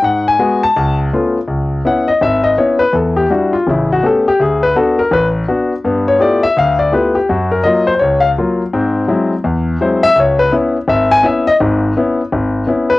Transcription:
X:1
M:4/4
L:1/8
Q:"Swing" 1/4=166
K:C#phr
V:1 name="Grand piano"
f g2 a2 z3 | [K:C#m] z2 f d e d c B | A =G z ^E =E F A G | G B A ^A B z3 |
z c =d e =f d B =G | F ^A d ^B [Bc] ^e z2 | z6 ^B e | c B z2 e g e d |
z6 z B |]
V:2 name="Grand piano"
G,,2 [G,B,F] z C,,2 [A,B,C^E] z | [K:C#m] C,,2 [B,CE] z G,,,2 [B,CE] z | [E,,E,]2 [=G,=DEF] z [A,,,C,]2 [A,B,C=G] z | =D,,2 [B,=DF] z A,,,2 [B,DF] z |
[=G,,B,]2 [A,B,E=F=G] z =D,,2 [A,B,EFG] z | F,,2 [F,^A,^E] z C,,2 [F,A,E] z | [G,,^B,]2 [F,G,B,E] z E,,2 [F,G,B,E] z | C,,2 [B,CE] z G,,,2 [B,CE] z |
[G,,,G,,]2 [B,CE] z G,,,2 [B,CE] z |]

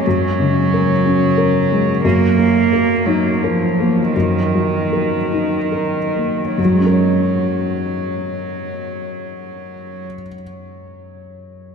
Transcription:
X:1
M:6/8
L:1/8
Q:3/8=49
K:F#
V:1 name="Felt piano"
[F,,G,] C, A C A G, | F,, A, A D A A, | F,, F, A D A A, | [F,,F,G,CAc]6- |
[F,,F,G,CAc]6 |]
V:2 name="Cello" clef=bass
F,6 | A,3 F, E,2 | D,6 | F,6- |
F,6 |]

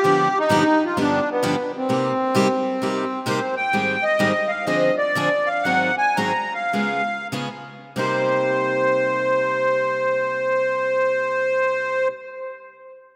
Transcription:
X:1
M:4/4
L:1/8
Q:"Swing" 1/4=118
K:Cm
V:1 name="Accordion"
G E2 F D =B,2 C- | C6 c g- | g e2 f e d2 f | _g a b f3 z2 |
c8- | c8 |]
V:2 name="Steel-string acoustic guitar"
[G,,D,F,=B,DG] z [G,,D,F,B,DG] z [G,,D,F,B,DG] z [G,,D,F,B,DG] z | [C,G,B,EG] z [C,G,B,EG] z [C,G,B,EG] z [C,G,B,EG] z | [A,,E,G,CEA] z [A,,E,G,CEA] z [D,F,CDA] z [D,F,CDA] z | [A,,E,_G,CEA] z [A,,E,G,CEA] z [_D,A,_CFA] z [D,A,CFA] z |
[C,G,B,EG]8- | [C,G,B,EG]8 |]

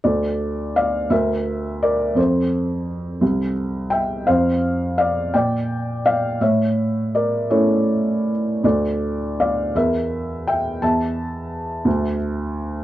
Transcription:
X:1
M:6/8
L:1/8
Q:3/8=56
K:Dm
V:1 name="Felt piano"
[Ad]2 [df] [Be]2 [Bd] | [Ac]4 z [eg] | [cf]2 [df] [dg]2 [df] | [^ce]2 [Bd] [Ac]2 z |
[Ad]2 [df] [Be]2 [eg] | [ea]4 z2 |]
V:2 name="Felt piano" clef=bass
D,,3 D,,3 | F,,3 C,,3 | F,,3 B,,3 | A,,3 [A,^CE]3 |
D,,3 E,,3 | E,,3 D,,3 |]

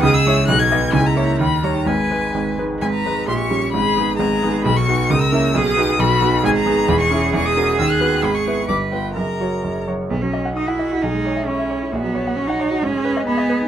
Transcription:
X:1
M:2/4
L:1/16
Q:1/4=132
K:G#m
V:1 name="Violin"
d' e'3 f' g'3 | g a3 b2 a2 | g6 z2 | g a3 ^b _d'3 |
b4 a4 | b c'3 d' e'3 | d'4 b4 | [K:B] g a3 b c'3 |
c' d'3 e' f'3 | b c'3 =d'2 =g2 | a6 z2 | z4 F4 |
G4 E4 | F8 | G4 G4 |]
V:2 name="Cello"
G4 D4 | E4 D4 | B6 z2 | B4 =G4 |
G4 G4 | F4 A4 | G4 F4 | [K:B] G8- |
G8- | G4 B4 | A6 z2 | B, C3 D E3 |
D4 C4 | A, B,3 C D3 | C4 B,4 |]
V:3 name="Grand piano"
[C,,C,]2 [G,Ec]2 [B,,,B,,]2 [B,Dd]2 | [C,,C,]2 [A,Ec]2 [D,,D,]2 [=G,Dc]2 | [G,,,G,,]2 [G,DB]2 [G,,,G,,]2 [G,DB]2 | [G,,,G,,]2 [G,DB]2 [_B,,,_B,,]2 [=G,_D=G]2 |
[G,,,G,,]2 [B,DG]2 [G,,,G,,]2 [B,DG]2 | [B,,,B,,]2 [B,DF]2 [C,,C,]2 [A,CE]2 | [B,,,B,,]2 [B,DF]2 [B,,,B,,]2 [B,DF]2 | [K:B] [G,,,G,,]2 [B,DG]2 [E,,,E,,]2 [CEG]2 |
[E,,,E,,]2 [CFA]2 [D,,D,]2 [B,FB]2 | [G,,,G,,]2 [B,EB]2 [=G,,,=G,,]2 [B,=FB]2 | [F,,,F,,]2 [F,Fc]2 [F,,,F,,]2 [F,Fc]2 | B,,, F, d f d' f d F |
B,,, G, c e c' e c E | A,,, F, c f c' f c F | G,, G, B d b d B D |]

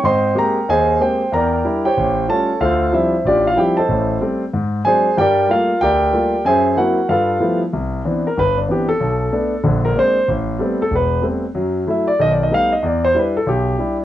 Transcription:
X:1
M:4/4
L:1/8
Q:"Swing" 1/4=188
K:Gdor
V:1 name="Grand piano"
[c_egc']2 [Bgb]2 [_Ace_a]2 [cg]2 | [Bdgb]3 [Gc_dg]3 [A^ca]2 | [FAcf]2 [ce]2 [DFGd] [Ff] [Gg] [Ac_ea]- | [Ac_ea]2 z4 [_Ac_a]2 |
[GBdg]2 [FBf]2 [GBdg]4 | [_Ac_f_a]2 [_GB_g]2 [=F=A=B=f]3 z | [K:C] z3 _B =B D G A- | A4 z _B c2 |
z3 A B2 z2 | z2 e d (3^d =d ^d f d | d c B A G3 z |]
V:2 name="Grand piano"
[_A,,C]2 [_A,B,CG] z _E,,2 [A,B,CG] z | E,,2 [G,DE] z A,,,2 [G,A,^C^E] z | D,,2 [F,G,CDE] z A,,,2 [F,G,CDE] z | [A,,,A,,]2 [G,A,C] z _A,,2 [_G,_A,CD] z |
[G,,G,]2 [G,A,B,F] z D,,2 [G,A,B,F] z | _G,,2 [_G,B,C_F] z =G,,2 [=F,=G,A,=B,E] z | [K:C] C,,2 [E,B,CD] z G,,,2 [E,B,CD] z | B,,,2 [A,B,D] z [_B,,,D,]2 [_A,_B,CD] z |
A,,,2 [G,A,B,C] z E,,,2 [G,A,B,C] z | [^F,,^F,]2 [F,A,E] z [B,,,^D,]2 [G,A,B,^D] z | E,,2 [G,DE] z B,,,2 [G,DE] z |]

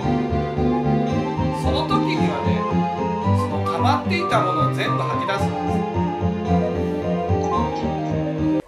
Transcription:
X:1
M:4/4
L:1/16
Q:1/4=112
K:Cdor
V:1 name="Flute"
g2 f2 g _a g f g =a b a g b a b | [K:Cm] a b2 c' a2 b2 =b c'2 d' b c'2 d' | e'3 z d' c'2 b a g2 a b a z2 | f e2 d e f g a b a g f e d2 c |]
V:2 name="Violin section"
G2 G2 G2 G2 c2 c2 c2 c2 | [K:Cm] A2 c2 A2 c2 =B2 G2 B2 G2 | c2 G2 c2 G2 A2 F2 A2 F2 | F2 G2 F2 G2 E2 G2 E2 G2 |]
V:3 name="Violin section"
F2 F2 F2 F2 G2 G2 G2 G2 | [K:Cm] F2 A2 F2 A2 D2 =B,2 D2 B,2 | E2 C2 E2 C2 D2 F2 D2 F2 | =B,2 D2 B,2 D2 C2 E2 C2 E2 |]
V:4 name="Viola section" clef=bass
=B,2 B,2 B,2 B,2 C2 C2 C2 C2 | [K:Cm] F,2 A,2 F,2 A,2 =B,2 G,2 B,2 G,2 | E,2 G,2 E,2 G,2 F,2 A,2 F,2 A,2 | F,2 G,2 F,2 G,2 E,2 G,2 E,2 G,2 |]
V:5 name="Harpsichord"
[=B,FG]8 [CGc]8 | [K:Cm] [CFA]8 [DG]8 | [EG]8 [A,DF]8 | [=B,G]8 [CG]8 |]
V:6 name="Harpsichord" clef=bass
D,,2 D,,2 D,,2 D,,2 E,,2 E,,2 E,,2 E,,2 | [K:Cm] F,,2 F,,2 F,,2 F,,2 G,,2 G,,2 G,,2 G,,2 | C,2 C,2 C,2 C,2 F,,2 F,,2 F,,2 F,,2 | F,,2 F,,2 F,,2 F,,2 E,,2 E,,2 E,,2 E,,2 |]
V:7 name="Cello section" clef=bass
D,,2 D,,2 D,,2 D,,2 E,,2 E,,2 E,,2 E,,2 | [K:Cm] F,,2 F,,2 F,,2 F,,2 G,,2 G,,2 G,,2 G,,2 | C,2 C,2 C,2 C,2 F,,2 F,,2 F,,2 F,,2 | F,,2 F,,2 F,,2 F,,2 E,,2 E,,2 E,,2 E,,2 |]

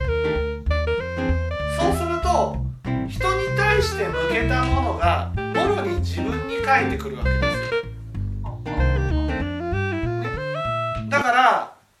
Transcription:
X:1
M:4/4
L:1/8
Q:"Swing" 1/4=192
K:Ephr
V:1 name="Alto saxophone"
_B3 z d B c2- | c d3 e3 z | z4 c3 B | (3A G A B E4- E |
[K:F] z2 G A G F z2 | A B A G z2 c d | c B z6 | c G _E C D F G =E |
F A c e3 z2 |]
V:2 name="Hollow-body jazz guitar"
z [_E,A,DG] z4 z [=E,CD^G] | z3 [E,CD^G] z4 | z2 [G,CE] z4 z | z3 [G,_B,E] z4 |
[K:F] z3 [F,CEA] z3 [G,C_E] | z3 [D,A,C_G] z3 [F,B,D] | z6 z [_E,B,D]- | [_E,B,D]2 z [E,A,D] z4 |
z6 z [G,B,FA] |]
V:3 name="Upright bass" clef=bass
_E,,2 D,,2 E,,2 F,,2 | E,,2 D,,2 E,,2 D,,2 | C,, z (3B,,, A,,, G,,, A,,,2 C,,2 | E,,2 ^C,,2 =C,,2 E,,2 |
[K:F] F,,2 A,,2 G,,2 F,,2 | _E,, z G,,2 D,,2 C,,2 | B,,, z A,,,2 G,,,2 B,,,2 | C,,2 D,,2 F,,2 G,,2 |
B,,2 D,2 B,,2 A,,2 |]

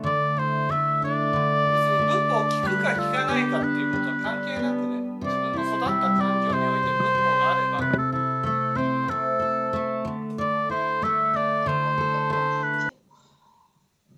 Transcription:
X:1
M:4/4
L:1/16
Q:"Swing 16ths" 1/4=93
K:Ddor
V:1 name="Oboe"
d2 c2 e2 d8- d2 | B2 A2 G2 B8 z2 | d2 c2 e2 d2 c8 | B A A2 A2 c2 A6 z2 |
d2 c2 e2 d2 c4 c2 B2 |]
V:2 name="Steel-string acoustic guitar"
D,2 E2 A,2 D2 D,2 A2 A,4 | G,2 F G B,2 D2 G,2 A2 B,4 | C,2 E2 G,2 C2 C,2 c2 G,4 | C,2 E2 A,2 C2 C,2 A2 A,2 D,2 |
D,2 E2 A,2 D2 D,2 A2 A,4 |]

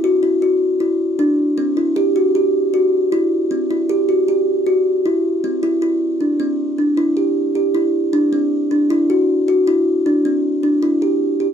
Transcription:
X:1
M:5/4
L:1/8
Q:1/4=156
K:Clyd
V:1 name="Kalimba"
F E F2 E2 D2 C E | G F G2 F2 E2 C E | G F G2 F2 E2 C E | E2 D C2 D E G2 G |
E2 D C2 D E F2 F | E2 D C2 D E G2 G |]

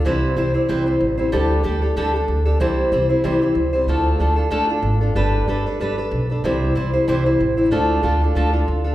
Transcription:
X:1
M:4/4
L:1/8
Q:"Swing" 1/4=188
K:C
V:1 name="Steel-string acoustic guitar"
[C,E,G,CEc]2 [G,CEc] [G,CEc] [C,E,G,CEc] [G,CEc]2 [G,CEc] | [D,G,DGA]2 [G,DGA] [DGA] [D,G,DGA] [DGA]2 [DGA] | [C,E,G,CEc]2 [G,CEc] [G,CEc] [C,E,G,CEc] [G,CEc]2 [G,CEc] | [D,A,DFA]2 [A,DFA] [DFA] [D,A,DFA] [DFA]2 [DFA] |
[G,DAB]2 [G,DAB] [DAB] [G,DAB] [DAB]2 [DAB] | [C,E,G,CEc]2 [G,CEc] [G,CEc] [C,E,G,CEc] [G,CEc]2 [G,CEc] | [D,A,DFA]2 [A,DFA] [DFA] [D,A,DFA] [DFA]2 [DFA] |]
V:2 name="Upright bass" clef=bass
C,,2 C,, z C,,2 A,,,2 | D,,2 D,, z D,,2 D,,2 | C,,2 C,, z C,,2 ^C,,2 | D,,2 D,, z D,,2 ^G,,,2 |
G,,,2 G,,, z G,,,2 B,,,2 | C,,2 C,, z C,,2 A,,,2 | D,,2 D,, z D,,2 D,,2 |]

